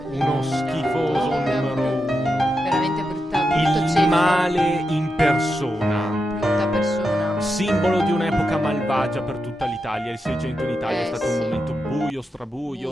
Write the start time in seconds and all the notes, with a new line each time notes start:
0.05 G4
0.21 C3 D#4 G4 G5
0.52 C4 F5
0.68 D#5
0.83 B2 D4 G4 F5
1.15 B3 G5
1.31 F5
1.46 C3 D#4 G4 D#5
1.77 C4 D5
2.09 C3 D#5
2.25 F5
2.40 C4 G5
2.57 G#5
2.72 D#3 D#4 G4 A#5
3.04 D#4
3.34 D3 F4 G#5
3.51 F5
3.65 D4 G5
3.82 F5
3.96 D#3 D#4 G4 G5
4.12 D#5
4.26 D#4 F5
4.57 D#3 G5
4.88 D#4
5.19 D#3 D#4 G4 F5
5.50 D#4
5.81 G#2 D#4 G#4 D#5
6.13 G#3
6.42 G#2 F4 A#4 D5
6.73 G#3 C5
7.05 G#2 D5
7.37 G#3
7.68 G2 D#4 A#4 D#5
7.84 F5
8.00 G3 G5
8.32 G#2 D#4 F4 F5
8.49 D5
8.64 G#3 D#5
8.80 C5
8.96 A#2 D4 F4 D5
9.61 G5
9.94 F5
10.25 D#2 D#5
10.58 A#3 D#4 G4 C5
10.89 A#3 D#4 G4 D5
11.21 A#3 D#4 G4 C5
11.52 D#2
11.84 G#3 D#4 G#4
12.01 F5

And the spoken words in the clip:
Uno l'innominato, schifoso una numero bru- uno. Veramente brutta, brutto Il ceffo, male in persona. Brutta persona. Simbolo di un'epoca malvagia per tutta l'Italia. Il 600 in Italia Eh, è stato un sì. momento buio, strabuio.